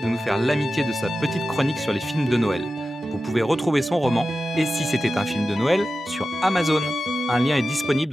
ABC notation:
X:1
M:4/4
L:1/16
Q:1/4=59
K:Emix
V:1 name="Violin"
a12- a2 z2 | g6 b2 c'6 d'2 |]
V:2 name="Nylon-string guitar"
A,, =G C c E, G C c D, F D d A, F D d | E, E D d B, E D d B, E D d B, E D d |]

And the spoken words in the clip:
de nous faire l'amitié de sa petite chronique sur les films de Noël. Vous pouvez retrouver son roman, Et si c'était un film de Noël, sur Amazon. Un lien est disponible